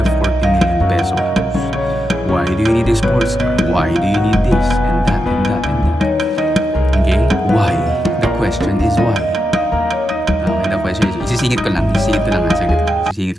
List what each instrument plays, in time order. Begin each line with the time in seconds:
Already playing: upright bass B1
0.04 grand piano D#3 D#4 D#5, vibraphone D#5, high conga, high timbale
0.24 high conga, high timbale
0.43 grand piano D#3 D#4 D#5, vibraphone F5, high conga, high timbale
0.61 high conga, high timbale
0.80 upright bass F#2, grand piano F#3 F#4 A#4, high conga
0.98 vibraphone F#5, high conga, high timbale
1.17 grand piano F#3 F#4 A#4, vibraphone D#5, high conga, high timbale
1.36 upright bass A#1, high conga, high timbale, low timbale
1.54 grand piano C#3 C#4 C#5, high conga
1.73 grand piano C#3 C#4 C#5, vibraphone C#5, high conga, high timbale
1.91 high conga
2.10 grand piano E3 E4 G#4, high conga, high timbale
2.28 upright bass D#2, grand piano C#3 C#4 C#5, high conga
2.47 high conga, high timbale
2.65 grand piano G3 G4 A#4, high conga, high timbale
2.84 upright bass G#1, high conga
3.03 grand piano B2 B3 B4, vibraphone C#5, high conga, high timbale
3.21 high conga, high timbale
3.39 grand piano B2 B3 B4, vibraphone D#5, high conga, high timbale
3.58 high conga, high timbale
3.77 upright bass B1, grand piano D#3 D#4 F#4, high conga
3.95 vibraphone F5, high conga, high timbale
4.14 grand piano D#3 D#4 F#4, vibraphone F#5, high conga, high timbale
4.33 upright bass F1, vibraphone D#5, high conga, high timbale
4.51 grand piano B2 B3 B4, vibraphone G#5, high conga
4.69 grand piano B2 B3 B4, high conga, high timbale
4.90 high conga
5.07 grand piano D#3 D#4 F4, high conga, high timbale
5.25 upright bass E1, grand piano B2 B3 B4, high conga
5.45 high conga, high timbale
5.63 upright bass C#2, grand piano D3 D4 E4, high conga, high timbale
5.82 upright bass D#2, high conga
6.00 grand piano D#3 D#4 D#5, vibraphone C#5, high conga, high timbale
6.20 high conga, high timbale
6.37 grand piano D#3 D#4 D#5, vibraphone D#5, high conga, high timbale
6.56 high conga, high timbale
6.74 upright bass C2, grand piano G#3 G#4 A#4, high conga
6.93 vibraphone E5, high conga, high timbale
7.11 grand piano G#3 G#4 A#4, high conga, high timbale
7.30 upright bass F2, vibraphone F#5, high conga, high timbale, low timbale
7.49 grand piano B2 B3 B4, vibraphone F5, high conga
7.67 grand piano B2 B3 B4, high conga, high timbale
7.87 vibraphone D#5, high conga
8.04 grand piano D#3 D#4 F4, high conga, high timbale
8.23 upright bass A#1, grand piano A#2 A#3 A#4, vibraphone D5, high conga, high timbale
8.43 high conga
8.60 upright bass D2, grand piano D3 D4 F4, high conga, low timbale
8.79 upright bass D#2, vibraphone F5, high conga
8.97 grand piano D#3 D#4 D#5, vibraphone D5, high conga, low timbale
9.16 vibraphone D#5, high conga, high timbale
9.35 grand piano A#3 A#4 A#5, high conga, high timbale
9.53 grand piano D#4 D#5 D#6, vibraphone F5, high conga, high timbale
9.72 upright bass D#2, grand piano A#3 A#4 A#5, high conga
9.90 vibraphone C#5, high conga, high timbale
10.09 grand piano D#4 D#5 D#6, vibraphone D#5, high conga, high timbale
10.27 upright bass D#2, high conga, high timbale
10.46 grand piano A#3 A#4 A#5, vibraphone E5, high conga
10.64 grand piano D#3 D#4 D#5, high conga, high timbale
10.84 high conga
11.02 grand piano A#3 A#4 A#5, high conga, high timbale
11.20 upright bass A#1, grand piano G3 G4 G5, high conga
11.39 high conga, high timbale
11.56 upright bass A#1, grand piano D#4 D#5 D#6, high conga, high timbale
11.76 upright bass G#1, vibraphone E5, high conga
11.94 grand piano G3 G4 G5, vibraphone C#5, high conga, high timbale
12.13 high conga, high timbale
12.31 grand piano G#3 G#4 G#5, high conga, high timbale
12.49 grand piano D#4 D#5 D#6, vibraphone F5, high conga, high timbale
12.68 upright bass D#2, grand piano G#3 G#4 G#5, high conga
12.87 vibraphone G5, high conga, high timbale
13.05 grand piano D#4 D#5 D#6, vibraphone G#5, high conga, high timbale